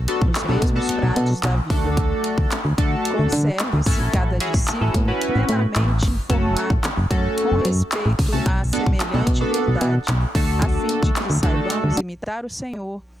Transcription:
0.08 B3 D4 F#4 A4, closed hi-hat
0.22 B1, kick
0.35 F#4 A4, clap, closed hi-hat
0.48 B1 B3 D4 F#4 A4
0.62 B2, kick, closed hi-hat
0.75 B3 D4 F#4 A4
0.89 closed hi-hat
1.03 B1
1.16 B2, closed hi-hat
1.43 B1, clap, closed hi-hat
1.70 D2 A3 D4 F#4 A4, kick, open hi-hat
1.97 kick, closed hi-hat
2.24 closed hi-hat
2.38 D2, kick
2.51 clap, closed hi-hat
2.65 D2
2.78 D3 A3 D4 F#4 A4, kick, closed hi-hat
3.05 closed hi-hat
3.19 D2
3.32 D3, closed hi-hat
3.59 clap, closed hi-hat
3.73 D2
3.86 A1 C#4 E4 F#4 A4, kick, open hi-hat
4.00 A#1
4.13 A1, kick, closed hi-hat
4.40 C#4 E4 F#4 G#4, closed hi-hat
4.54 A1, kick
4.67 F#4 A4, clap, closed hi-hat
4.81 A1 C#4 E4 F#4 A4
4.94 A2, kick, closed hi-hat
5.08 C#4 E4 F#4 B4
5.21 closed hi-hat
5.35 A1
5.49 A2, closed hi-hat
5.76 A1, clap, closed hi-hat
6.03 G1, kick, open hi-hat
6.29 F#1 A3 C#4 F#4 A4, kick, closed hi-hat
6.57 closed hi-hat
6.70 A1, kick
6.84 clap, closed hi-hat
6.97 F#1
7.11 F#2 A3 C#4 F#4 A4, kick, closed hi-hat
7.38 closed hi-hat
7.51 F#1
7.65 F#2, closed hi-hat
7.92 clap, closed hi-hat
8.05 A1
8.19 C#2, kick, open hi-hat
8.32 C2 A3 C#4 F#4 A4
8.46 B1, kick, closed hi-hat
8.73 B3 D4 F#4 A4, closed hi-hat
8.86 B1, kick
9.00 F#4 A4, clap, closed hi-hat
9.13 B1 B3 D4 F#4 A4
9.27 B2, kick, closed hi-hat
9.40 B3 D4 F#4 A4
9.54 closed hi-hat
9.68 B1
9.81 B2, closed hi-hat
10.08 B1, clap, closed hi-hat
10.35 D2 A3 D4 F#4 A4, kick, open hi-hat
10.62 kick, closed hi-hat
10.89 closed hi-hat
11.03 D2, kick
11.16 clap, closed hi-hat
11.30 D2
11.43 D3 A3 D4 F#4 A4, kick, closed hi-hat
11.70 closed hi-hat
11.84 D2
11.97 D3, closed hi-hat

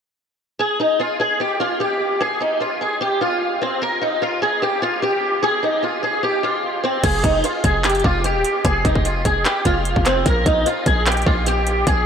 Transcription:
0.59 G#4
0.80 D#4
1.00 F4
1.20 G#4
1.40 G4
1.60 F4
1.80 G4
2.20 G#4
2.40 D#4
2.60 F4
2.81 G#4
3.01 G4
3.21 F4
3.61 C4
3.82 A#4
4.01 D#4
4.22 F4
4.42 G#4
4.62 G4
4.82 F4
5.02 G4
5.43 G#4
5.63 D#4
5.83 F4
6.03 G#4
6.23 G4
6.43 F4
6.84 C4
7.04 F1 G#4, kick, closed hi-hat, crash
7.24 F1 D#4, kick, closed hi-hat
7.44 F4, closed hi-hat
7.64 F1 G#4, kick, closed hi-hat
7.84 G4, clap, closed hi-hat
7.89 closed hi-hat
7.95 closed hi-hat
8.00 closed hi-hat
8.04 F1 F4, kick
8.24 G4, closed hi-hat
8.35 D#1
8.44 closed hi-hat
8.65 F1 G#4, kick, closed hi-hat
8.85 F1 D#4, kick, closed hi-hat
8.95 kick
9.05 F4, closed hi-hat
9.25 F1 G#4, kick, closed hi-hat
9.45 G4, clap, closed hi-hat
9.65 F1 F4, kick, closed hi-hat
9.85 closed hi-hat
9.96 F1, kick
10.06 C4, clap, closed hi-hat
10.26 A#1 A#4, kick, closed hi-hat
10.46 A#1 D#4, kick, closed hi-hat
10.66 F4, closed hi-hat
10.86 A#1 G#4, kick, closed hi-hat
11.06 G4, clap, closed hi-hat
11.12 closed hi-hat
11.17 closed hi-hat
11.22 closed hi-hat
11.26 A#1 F4, kick
11.46 G4, closed hi-hat
11.67 closed hi-hat
11.87 A#1 G#4, kick, closed hi-hat

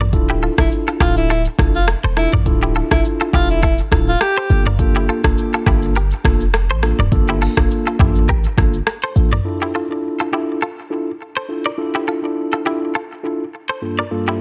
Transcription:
Already playing: A1
0.00 A#4 D5, mid tom, shaker
0.13 D1 D4 E4 F4 A4, kick, shaker
0.29 E4 G4, shaker
0.43 F4 A4
0.58 E1 D4 E4 F4 A4, kick, cross-stick, shaker
0.72 shaker
0.87 F4 A4, shaker
1.00 D1 D4 E4 F4 G4 A4, kick, cross-stick
1.16 E4, shaker
1.29 E4 F4 A4, shaker
1.45 shaker
1.58 F1 D4 E4 F4 A4, kick, cross-stick, shaker
1.74 F4, shaker
1.88 cross-stick, shaker
2.04 E1 A4 C5, shaker
2.16 D4 E4 F4 A4, cross-stick, shaker
2.33 A1 A#4 D5, mid tom, shaker
2.46 D1 D4 E4 F4 A4, kick, shaker
2.62 E4 G4, shaker
2.76 F4 A4
2.91 F1 D4 E4 F4 A4, kick, cross-stick, shaker
3.05 shaker
3.20 F4 A4, shaker
3.33 E1 D4 E4 F4 G4 A4, kick
3.49 E4, shaker
3.62 E4 F4 A4, kick, shaker
3.78 shaker
3.91 D1 D4 E4 F4 A4, kick, cross-stick, shaker
4.07 F4, shaker
4.21 G4, cross-stick, shaker
4.37 A4 C5, shaker
4.50 G1 A#3 D4 F4 A4, shaker
4.66 A#4 D5, mid tom, shaker
4.79 A#3 D4 F4 A4, kick, shaker
4.95 E4 G4, shaker
5.09 F4 A4
5.24 F1 A#3 D4 F4 A4, kick, cross-stick, shaker
5.38 shaker
5.53 F4 A4, shaker
5.66 G1 A#3 D4 E4 F4 G4 A4, kick, cross-stick
5.82 shaker
5.95 G4 A#4, shaker
6.11 shaker
6.24 F1 A#3 D4 F4 A4, kick, cross-stick, shaker
6.40 shaker
6.54 cross-stick, shaker
6.70 A1 A4 C5, shaker
6.82 A#3 D4 F4 A4, cross-stick, shaker
6.99 D1 A#4 D5, mid tom, shaker
7.11 G1 A#3 D4 F4 A4, kick, shaker
7.28 E4 G4, shaker
7.42 F4 A4, open hi-hat, shaker
7.57 F1 A#3 D4 F4 A4, kick, cross-stick, shaker
7.71 shaker
7.86 F4 A4, shaker
7.99 A1 A#3 D4 E4 F4 G4 A4, kick, mid tom, shaker
8.15 shaker
8.28 G4 A#4, kick, shaker
8.44 shaker
8.57 G1 A#3 D4 F4 A4, kick, cross-stick, shaker
8.73 shaker
8.87 cross-stick, shaker
9.03 A4 C5, shaker
9.16 A1 A#3 D4 F4 A4, shaker
9.32 A#4 D5, mid tom, shaker
9.45 D4 E4 F4 A4
9.62 E4 G4
9.75 F4 A4
9.90 D4 E4 F4 A4
10.20 F4 A4
10.32 D4 E4 F4 G4 A4
10.62 F4 A4
10.90 D4 E4 F4 A4
11.37 A4 C5
11.49 D4 E4 F4 A4
11.66 A#4 D5
11.78 D4 E4 F4 A4
11.95 E4 G4
12.08 F4 A4
12.23 D4 E4 F4 A4
12.53 F4 A4
12.65 D4 E4 F4 G4 A4
12.95 F4 A4
13.23 D4 E4 F4 A4
13.69 A4 C5
13.82 G2 A#3 D4 F4 A4
13.99 A#4 D5
14.11 G2 A#3 D4 F4 A4
14.28 E4 G4

